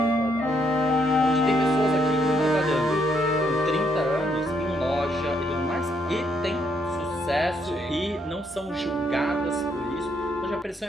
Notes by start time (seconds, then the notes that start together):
Already playing: D3 A#3 D5 F5
0.40 D#3 C4 C5 D#5
0.90 A#4 G5
1.41 G4 F5
1.91 A4 D#5
2.39 D#4 A#4
2.64 F4
2.90 G4
3.14 A4
3.38 G4 C5
4.20 D#4
4.45 F2 F4 D5
5.52 F5
6.06 D#5
6.56 A5
6.60 D5
7.11 C5
7.63 D#5
8.18 F5
8.68 D2 D4 D5 A5
9.71 F4 A4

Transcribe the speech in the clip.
temporada 1. Onde tem pessoas aqui que estão trabalhando com 30 anos em loja e tudo mais. E tem sucesso Sim. e não são julgadas por isso. Então a pressão